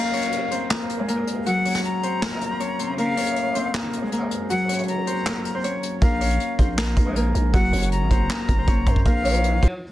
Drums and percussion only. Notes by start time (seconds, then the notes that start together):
0.13 closed hi-hat, open hi-hat
0.23 closed hi-hat
0.32 closed hi-hat
0.51 closed hi-hat
0.70 snare, clap
0.89 closed hi-hat
1.08 closed hi-hat
1.27 closed hi-hat
1.46 closed hi-hat
1.65 closed hi-hat, open hi-hat
1.75 snare, closed hi-hat
1.84 closed hi-hat
2.03 closed hi-hat
2.22 snare, clap
2.41 closed hi-hat
2.60 closed hi-hat
2.79 closed hi-hat
2.98 closed hi-hat
3.17 closed hi-hat, open hi-hat
3.27 closed hi-hat
3.36 closed hi-hat
3.55 closed hi-hat
3.74 snare, clap
3.93 closed hi-hat
4.12 closed hi-hat
4.31 closed hi-hat
4.50 closed hi-hat
4.69 closed hi-hat, open hi-hat
4.74 closed hi-hat
4.78 closed hi-hat
4.83 closed hi-hat
4.88 closed hi-hat
5.07 closed hi-hat
5.26 snare, clap
5.45 closed hi-hat
5.64 closed hi-hat
5.83 closed hi-hat
6.02 kick, closed hi-hat
6.21 closed hi-hat, open hi-hat
6.30 closed hi-hat
6.40 closed hi-hat
6.59 kick, closed hi-hat
6.78 snare, clap
6.97 kick, closed hi-hat
7.16 closed hi-hat
7.35 closed hi-hat
7.54 kick, closed hi-hat
7.73 closed hi-hat, open hi-hat
7.82 closed hi-hat
7.92 closed hi-hat
8.11 kick, closed hi-hat
8.30 snare, clap
8.49 kick, closed hi-hat
8.68 kick, closed hi-hat
8.87 kick, closed hi-hat
8.96 kick
9.06 kick, closed hi-hat
9.25 closed hi-hat, open hi-hat
9.34 closed hi-hat
9.44 closed hi-hat
9.63 kick, closed hi-hat